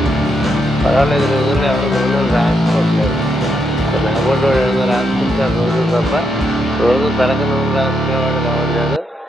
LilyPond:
<<
  \new Staff \with { instrumentName = "Transistor combo organ" } { \time 4/4 \key d \minor \tempo 4 = 161 <a' d'' f''>8 r8 <a' d'' g''>8 r8 <a' d'' f''>8 r8 <a' d'' g''>8 r8 | <g' c'' e''>8 r8 <g' c'' g''>8 r8 <a' cis'' e''>8 r8 <a' cis'' e''>8 r8 | <a' d'' f''>8 r8 <a' d'' f''>8 r8 <a' d'' f''>8 r8 <a' d'' f''>8 r8 | <g' c'' e''>8 r8 <g' c'' e''>8 r8 <a' cis'' e''>8 r8 <a' cis'' e''>8 r8 |
<a' d'' f''>1~ | <a' d'' f''>1 | }
  \new Staff \with { instrumentName = "Distorted electric guitar" } { \clef bass \time 4/4 \key d \minor <d, a, d>1 | <c g c'>2 <a, e a>2 | <d, a, d>1 | <c g c'>2 <a, e a>2 |
<d, a, d>8 r8 <d, a, d>2.~ | <d, a, d>1 | }
  \new Staff \with { instrumentName = "Picked electric bass" } { \clef bass \time 4/4 \key d \minor d,,8 d,,8 c,8 d,,8 d,,8 d,,8 d,,4 | c,8 c,8 c,8 c,8 a,,8 a,,8 a,,4 | d,,8 d,,8 c,8 d,,8 d,,8 d,,8 d,,4 | c,8 c,8 c,8 bes,,8 a,,8 a,,8 a,,4 |
d,,8 r8 d,,2.~ | d,,1 | }
  \new DrumStaff \with { instrumentName = "Drums" } \drummode { \time 4/4 <hho bd>8 hho8 <hho sn>8 hho8 <hho bd>8 <hho bd>8 <hho sn>8 hho8 | <hho bd>8 hho8 <hho sn>8 hho8 <hho bd>8 <hho bd>8 <hho sn>8 hho8 | <hho bd>8 hho8 <hho sn>8 hho8 <hho bd>8 <hho bd>8 <hho sn>8 hho8 | <hho bd>8 hho8 <hho sn>8 hho8 <hho bd>8 <hho bd>8 sn8 sn8 |
<bd sn>4 <cymc bd>4 r4 r4 | r4 r4 r4 r4 | }
>>